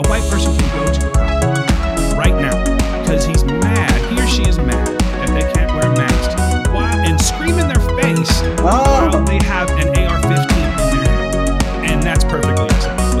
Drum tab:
CC |x---------------|----------------|----------------|----------------|
HH |x-xxx-xxx-xxx-ox|x-xxx-xxx-xxx-ox|x-xxx-xxx-xxx-ox|x-xxx-oxx-xxx-xx|
CP |------------x---|------------x---|------------x---|------------x---|
SD |----o-------o---|----o-------o---|----o-------o---|----o-------o---|
BD |o---o---o---o---|o---o---o---o---|o---o---o---o---|o---o---o---o---|

CC |----------------|----------------|
HH |x-xxx-xxx-xxx-ox|x-xxx-xxx-xxx-ox|
CP |------------x---|------------x---|
SD |----o-------o---|----o-------o---|
BD |o---o---o---o---|o---o---o---o---|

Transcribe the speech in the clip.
a white person can go to a cop right now because he's mad he or she is mad that they can't wear masks why and scream in their face while Oh, they have an ar-15 in their hand Mhm. and that's perfectly acceptable